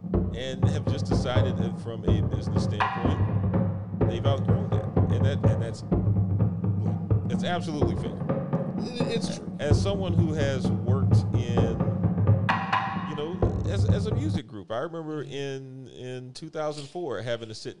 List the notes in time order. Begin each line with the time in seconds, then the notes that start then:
0.04 taiko high
0.14 taiko, taiko high
0.52 taiko high
0.63 taiko low-mid, taiko mid, taiko high
0.87 taiko low-mid, taiko mid
1.02 taiko high
1.11 taiko, taiko low-mid, taiko mid, taiko high
1.35 taiko low-mid, taiko mid, taiko high
1.50 taiko high
1.60 taiko high
1.98 taiko high
2.08 taiko, taiko low-mid, taiko mid, taiko high
2.23 taiko low-mid, taiko mid
2.33 taiko low-mid, taiko mid
2.47 taiko low-mid, taiko mid, taiko high
2.56 taiko low-mid, taiko mid, taiko high
2.81 taiko rim
2.95 taiko high
3.05 taiko, taiko low-mid, taiko mid, taiko high
3.20 taiko low-mid, taiko mid
3.29 taiko low-mid, taiko mid, taiko high
3.43 taiko low-mid, taiko mid, taiko high
3.53 taiko low-mid, taiko mid, taiko high
3.92 taiko high
4.01 taiko, taiko low-mid, taiko mid, taiko high
4.25 taiko low-mid, taiko mid
4.39 taiko high
4.48 taiko low-mid, taiko mid, taiko high
4.72 taiko low-mid, taiko mid
4.87 taiko high
4.97 taiko, taiko low-mid, taiko mid, taiko high
5.10 taiko low-mid, taiko mid
5.20 taiko low-mid, taiko mid, taiko high
5.35 taiko high
5.44 taiko low-mid, taiko mid, taiko high
5.83 taiko high
5.91 taiko, taiko low-mid, taiko high
6.07 taiko low-mid
6.15 taiko low-mid, taiko high
6.29 taiko low-mid, taiko high
6.39 taiko low-mid, taiko high
6.62 taiko low-mid, taiko high
6.77 taiko high
6.86 taiko high
7.11 taiko low-mid, taiko high
7.25 taiko high
7.34 taiko high
7.59 taiko high
7.73 taiko high
7.82 taiko, taiko mid, taiko high
7.97 taiko mid
8.06 taiko mid, taiko high
8.20 taiko mid, taiko high
8.29 taiko mid, taiko high
8.53 taiko mid, taiko high
8.68 taiko high
8.78 taiko high
9.00 taiko mid, taiko high
9.15 taiko high
9.24 taiko high
9.47 taiko high
9.61 taiko high
9.71 taiko, taiko low-mid, taiko high
9.94 taiko low-mid, taiko high
10.08 taiko low-mid, taiko high
10.17 taiko low-mid, taiko high
10.32 taiko low-mid
10.41 taiko low-mid, taiko high
10.55 taiko high
10.65 taiko low-mid, taiko high
10.88 taiko low-mid, taiko high
11.02 taiko low-mid, taiko high
11.11 taiko low-mid, taiko high
11.34 taiko low-mid, taiko high
11.49 taiko high
11.57 taiko, taiko low-mid, taiko mid, taiko high
11.80 taiko low-mid, taiko mid, taiko high
11.95 taiko high
12.03 taiko low-mid, taiko mid, taiko high
12.18 taiko low-mid, taiko mid
12.27 taiko low-mid, taiko mid, taiko high
12.41 taiko high
12.50 taiko rim, taiko high
12.73 taiko rim, taiko high
12.87 taiko high
12.96 taiko high
13.19 taiko high
13.33 taiko high
13.42 taiko, taiko low-mid, taiko high
13.56 taiko low-mid
13.65 taiko low-mid, taiko high
13.79 taiko low-mid, taiko high
13.89 taiko low-mid, taiko high
14.11 taiko low-mid, taiko high
14.25 taiko high
14.34 taiko high